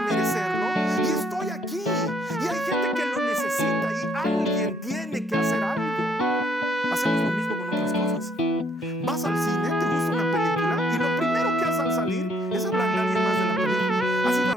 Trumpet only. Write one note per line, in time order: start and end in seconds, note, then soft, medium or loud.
0.00 0.13 G#4 medium
0.11 1.64 F#4 medium
1.85 2.05 A4 medium
2.07 2.32 B4 medium
2.31 2.52 A4 medium
2.51 2.75 C#5 medium
2.74 2.94 B4 medium
2.94 3.18 B4 medium
3.16 3.41 D5 medium
3.40 4.26 C#5 medium
5.33 5.79 C#5 loud
5.77 6.22 A4 medium
6.21 8.38 B4 medium
9.25 9.65 G#4 medium
9.70 10.16 G#4 medium
10.14 10.39 B4 medium
10.37 10.56 A4 medium
10.56 10.80 G#4 medium
10.78 10.99 B4 medium
10.99 11.21 B4 loud
11.20 12.07 E5 medium
12.73 13.13 A4 medium
13.15 13.59 A4 loud
13.57 13.67 C#5 medium
13.66 13.91 B4 medium
13.89 14.02 A4 loud
14.01 14.53 B4 loud